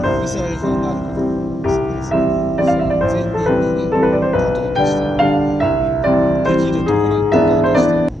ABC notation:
X:1
M:3/4
L:1/16
Q:1/4=138
K:C
V:1 name="Grand piano"
c8- c2 z2 | G4 e4 d f e d | c3 A B4 A B d c | B4 g4 f4 |
e4 d4 c4 | [K:Ephr] ^G4 e3 c d4 |]
V:2 name="Grand piano" clef=bass
C,,4 [E,G,C]4 [E,G,C]4 | C,,4 [E,G,C]4 [E,G,C]4 | A,,,4 [E,G,C]4 [E,G,C]4 | B,,,4 [D,G,D]4 [D,G,D]4 |
C,,4 [E,G,C]4 [E,G,C]4 | [K:Ephr] ^G,,4 [E,B,D]4 [E,B,D]4 |]